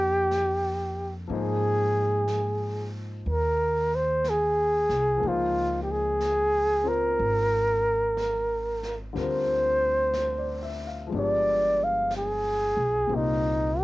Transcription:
Already playing: F2 D3 G3 A#3 C4 D4 F4 G4 A4 A#4
0.31 brush sweep, snare, hi-hat pedal
1.27 G#2 F3 A#3 D#4 G#4, brush sweep
1.33 G#4 C5
2.28 brush sweep, snare, hi-hat pedal
3.26 D#2, brush sweep
3.30 A#4
3.95 C5
4.24 brush sweep, snare, hi-hat pedal
4.30 G#4
4.89 C2, snare
5.16 F3 A#3
5.23 C#2 D#4 G#4, brush sweep
5.28 F4 C5
5.82 G4
5.91 G#4
6.20 brush sweep, snare, hi-hat pedal
6.84 C4 F4 C5
6.88 A#4
7.19 G#1, brush sweep
8.17 brush sweep, snare, hi-hat pedal
8.83 snare
9.13 D2 D3 G3 C4 F4, brush sweep, snare
9.18 A#4 C5
10.13 C5, brush sweep, snare, hi-hat pedal
10.38 D5
10.63 E5
10.87 F5
11.07 F3 G#3
11.12 G1 B3 D4, brush sweep
11.17 G3 D5
11.84 F5
12.11 brush sweep, snare, hi-hat pedal
12.17 G#4
12.77 B1
13.07 C2 A#2 G3 C4 F4, brush sweep
13.12 A#3 D#4
13.80 G4

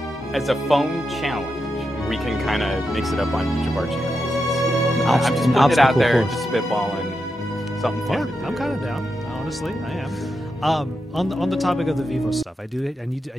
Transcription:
Already playing: D#2 A#2 D#3 A#3 D#4 G4 G5
0.21 C#2 C#3 C#4 E4 G#4 G#5
0.66 C#4 E4 G#4
1.11 C#4 E4 G#4
1.55 E3 C#4 D#4 G#4
1.98 G#2 F#4 F#5
2.43 E3 C#4 G#4
2.86 D#2 C#4 E4 G#4 E5
3.33 C#4 E4 G#4
3.77 E1 E2 E3 B3 E4 C#5 C#6
4.24 B3 E4 G4
4.68 B3 E4 G4
5.11 B3 E4 G4
5.55 B2 G4 B4 B5
6.00 B3 E4 G4
6.46 F#1 F#2 B3 E4 F#4 B4
6.92 B3 E4 G4
7.37 G#1 G#2 B2 G#3 B3 D#4 B4 B5
7.85 B3 D#4 G#4
8.32 B3 D#4 G#4 A#4 A#5
8.80 B3 D#4 G#4
9.27 D#2 C#4
9.73 B3 D#4 G#4
10.19 B2 A#3 D#4 G#4
10.65 B3 D#4 G#4
11.13 B1 B2 E3 C#4 C#5
11.35 D#4
11.57 F#4
11.80 D#4
12.03 F#3 A#3 D#4 D#5
12.26 F#4

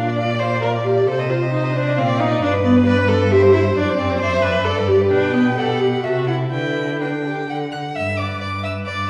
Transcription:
Already playing: A#2 D4 D5
0.08 D5
0.16 D5 F5
0.30 D5
0.40 C5 F5
0.54 D5
0.62 A#4 F5
0.75 D5
0.83 G4
0.87 F5
0.97 D5
1.07 C3 A4 C5
1.19 D#5
1.29 F4 C5
1.42 D#5
1.51 D#4 C5
1.64 D#5
1.74 D4 C5
1.87 D#5
1.97 A#2 C4 D5 F5
2.08 D5
2.18 D#4 F5
2.30 D5
2.41 G2 D4 B4 D5
2.53 B4
2.64 B3 D5
2.76 B4
2.87 B4 D5
2.99 B4
3.09 A4 D5
3.22 B4
3.31 G4 C5 E5
3.42 C5
3.52 E4 E5
3.65 C5
3.76 F#2 D4 D5
3.89 C5
3.98 C4 D5
4.10 C5
4.19 C5 D5 E5
4.33 C5
4.42 B4 D5
4.56 C5
4.65 G2 A4 D5
4.78 B4
4.87 G4
4.92 D5
5.01 B4
5.11 B2 D4 B4 G5
5.33 B3
5.57 G4 A4 F#5
5.80 G4
6.03 C3 F#4 A4 E5
6.27 E4 F#5
6.51 D3 E4 B4 G5
6.99 D4 B4 G5
7.25 G4
7.49 D3 F#5 G5
7.72 F#5 F#6
7.96 G2 E5 E6
8.17 B4 D5 D6
8.40 G2 D5 D6
8.63 B4 E5 E6
8.86 G2 D5 D6

